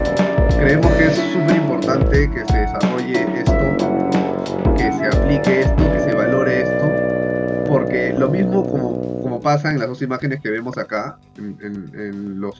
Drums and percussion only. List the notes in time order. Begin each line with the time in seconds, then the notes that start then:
0.05 closed hi-hat
0.17 snare, closed hi-hat
0.38 kick
0.49 kick, closed hi-hat
0.69 closed hi-hat
0.83 kick, closed hi-hat, crash
1.15 closed hi-hat
1.48 snare, closed hi-hat
1.82 closed hi-hat
2.01 kick
2.14 kick, closed hi-hat
2.48 kick, closed hi-hat
2.81 snare, closed hi-hat
2.98 closed hi-hat
3.14 closed hi-hat
3.46 kick, closed hi-hat
3.79 closed hi-hat
4.12 snare, closed hi-hat
4.46 closed hi-hat
4.65 kick
4.78 closed hi-hat
5.12 kick, closed hi-hat
5.44 snare, closed hi-hat
5.62 kick, closed hi-hat
5.78 kick, snare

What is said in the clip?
creemos que es súper importante que se desarrolle esto que se aplique esto, que se valore esto, porque lo mismo como, como pasa en las dos imágenes que vemos acá, en, los